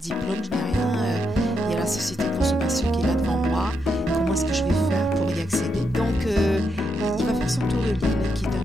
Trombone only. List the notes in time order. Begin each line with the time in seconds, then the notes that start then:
0.75 B3
0.96 A#3
1.16 G#3
1.37 A#3
1.56 G#3
2.40 C#4
2.61 C4
2.83 A#3
3.05 C4
3.25 B3
4.09 E4
4.29 D#4
4.49 C#4
4.71 D#4
4.90 C#4
7.00 G#3
7.20 B3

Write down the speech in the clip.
diplôme, je n'ai rien. euh, il y a la société de consommation qui est là devant moi. Comment est-ce que je vais faire pour y accéder? Donc euh, il il va faire son tour de l'île, qui est un